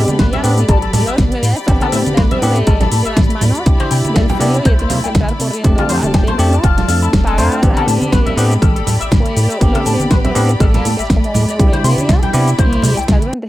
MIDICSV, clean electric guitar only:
0, 0, Header, 1, 2, 480
1, 0, Start_track
1, 0, Key_signature, 0, "minor"
1, 0, Tempo, 495868
1, 1625, Time_signature, 4, 2, 24, 8
1, 12910, End_track
2, 0, Start_track
2, 0, Title_t, "Clean electric guitar"
2, 0, Program_c, 0, 27
2, 184, Note_on_c, 0, 71, 75
2, 252, Note_off_c, 0, 71, 0
2, 321, Note_on_c, 0, 76, 74
2, 373, Note_off_c, 0, 76, 0
2, 426, Note_on_c, 0, 71, 72
2, 466, Note_off_c, 0, 71, 0
2, 667, Note_on_c, 0, 69, 93
2, 767, Note_off_c, 0, 69, 0
2, 797, Note_on_c, 0, 69, 90
2, 878, Note_off_c, 0, 69, 0
2, 903, Note_on_c, 0, 69, 70
2, 971, Note_off_c, 0, 69, 0
2, 1037, Note_on_c, 0, 76, 72
2, 1091, Note_off_c, 0, 76, 0
2, 1758, Note_on_c, 0, 69, 95
2, 1838, Note_off_c, 0, 69, 0
2, 1861, Note_on_c, 0, 76, 94
2, 1904, Note_off_c, 0, 76, 0
2, 2103, Note_on_c, 0, 71, 77
2, 2171, Note_off_c, 0, 71, 0
2, 2238, Note_on_c, 0, 76, 72
2, 2292, Note_off_c, 0, 76, 0
2, 2345, Note_on_c, 0, 71, 73
2, 2385, Note_off_c, 0, 71, 0
2, 2584, Note_on_c, 0, 69, 98
2, 2685, Note_off_c, 0, 69, 0
2, 2718, Note_on_c, 0, 69, 94
2, 2798, Note_off_c, 0, 69, 0
2, 2824, Note_on_c, 0, 69, 73
2, 2892, Note_off_c, 0, 69, 0
2, 2956, Note_on_c, 0, 76, 72
2, 3011, Note_off_c, 0, 76, 0
2, 3678, Note_on_c, 0, 72, 94
2, 3758, Note_off_c, 0, 72, 0
2, 3784, Note_on_c, 0, 79, 97
2, 3825, Note_off_c, 0, 79, 0
2, 4024, Note_on_c, 0, 74, 78
2, 4092, Note_off_c, 0, 74, 0
2, 4159, Note_on_c, 0, 79, 71
2, 4212, Note_off_c, 0, 79, 0
2, 4264, Note_on_c, 0, 74, 72
2, 4305, Note_off_c, 0, 74, 0
2, 4504, Note_on_c, 0, 72, 100
2, 4605, Note_off_c, 0, 72, 0
2, 4639, Note_on_c, 0, 72, 92
2, 4719, Note_off_c, 0, 72, 0
2, 4744, Note_on_c, 0, 72, 74
2, 4812, Note_off_c, 0, 72, 0
2, 4878, Note_on_c, 0, 79, 73
2, 4932, Note_off_c, 0, 79, 0
2, 5597, Note_on_c, 0, 65, 94
2, 5678, Note_off_c, 0, 65, 0
2, 5706, Note_on_c, 0, 72, 92
2, 5746, Note_off_c, 0, 72, 0
2, 5943, Note_on_c, 0, 67, 76
2, 6011, Note_off_c, 0, 67, 0
2, 6078, Note_on_c, 0, 72, 72
2, 6132, Note_off_c, 0, 72, 0
2, 6183, Note_on_c, 0, 67, 74
2, 6225, Note_off_c, 0, 67, 0
2, 6422, Note_on_c, 0, 65, 99
2, 6524, Note_off_c, 0, 65, 0
2, 6555, Note_on_c, 0, 65, 94
2, 6637, Note_off_c, 0, 65, 0
2, 6661, Note_on_c, 0, 65, 75
2, 6730, Note_off_c, 0, 65, 0
2, 6798, Note_on_c, 0, 64, 70
2, 6852, Note_off_c, 0, 64, 0
2, 7036, Note_on_c, 0, 69, 69
2, 7091, Note_off_c, 0, 69, 0
2, 7142, Note_on_c, 0, 72, 70
2, 7211, Note_off_c, 0, 72, 0
2, 7279, Note_on_c, 0, 65, 75
2, 7311, Note_off_c, 0, 65, 0
2, 7519, Note_on_c, 0, 69, 90
2, 7599, Note_off_c, 0, 69, 0
2, 7624, Note_on_c, 0, 81, 71
2, 7665, Note_off_c, 0, 81, 0
2, 7862, Note_on_c, 0, 71, 79
2, 7931, Note_off_c, 0, 71, 0
2, 7996, Note_on_c, 0, 76, 73
2, 8051, Note_off_c, 0, 76, 0
2, 8101, Note_on_c, 0, 71, 73
2, 8144, Note_off_c, 0, 71, 0
2, 8341, Note_on_c, 0, 69, 100
2, 8444, Note_off_c, 0, 69, 0
2, 8475, Note_on_c, 0, 69, 93
2, 8557, Note_off_c, 0, 69, 0
2, 8582, Note_on_c, 0, 69, 77
2, 8651, Note_off_c, 0, 69, 0
2, 8716, Note_on_c, 0, 76, 73
2, 8771, Note_off_c, 0, 76, 0
2, 9437, Note_on_c, 0, 69, 97
2, 9518, Note_off_c, 0, 69, 0
2, 9545, Note_on_c, 0, 81, 73
2, 9586, Note_off_c, 0, 81, 0
2, 9782, Note_on_c, 0, 71, 76
2, 9851, Note_off_c, 0, 71, 0
2, 9917, Note_on_c, 0, 76, 70
2, 9971, Note_off_c, 0, 76, 0
2, 10023, Note_on_c, 0, 71, 75
2, 10065, Note_off_c, 0, 71, 0
2, 10263, Note_on_c, 0, 69, 99
2, 10365, Note_off_c, 0, 69, 0
2, 10396, Note_on_c, 0, 69, 91
2, 10477, Note_off_c, 0, 69, 0
2, 10502, Note_on_c, 0, 69, 73
2, 10571, Note_off_c, 0, 69, 0
2, 10637, Note_on_c, 0, 76, 74
2, 10691, Note_off_c, 0, 76, 0
2, 11355, Note_on_c, 0, 72, 96
2, 11437, Note_off_c, 0, 72, 0
2, 11464, Note_on_c, 0, 84, 73
2, 11505, Note_off_c, 0, 84, 0
2, 11702, Note_on_c, 0, 74, 80
2, 11771, Note_off_c, 0, 74, 0
2, 11836, Note_on_c, 0, 79, 74
2, 11891, Note_off_c, 0, 79, 0
2, 11944, Note_on_c, 0, 74, 73
2, 11985, Note_off_c, 0, 74, 0
2, 12185, Note_on_c, 0, 72, 101
2, 12286, Note_off_c, 0, 72, 0
2, 12318, Note_on_c, 0, 72, 95
2, 12398, Note_off_c, 0, 72, 0
2, 12425, Note_on_c, 0, 72, 73
2, 12492, Note_off_c, 0, 72, 0
2, 12556, Note_on_c, 0, 79, 74
2, 12610, Note_off_c, 0, 79, 0
2, 12910, End_track
0, 0, End_of_file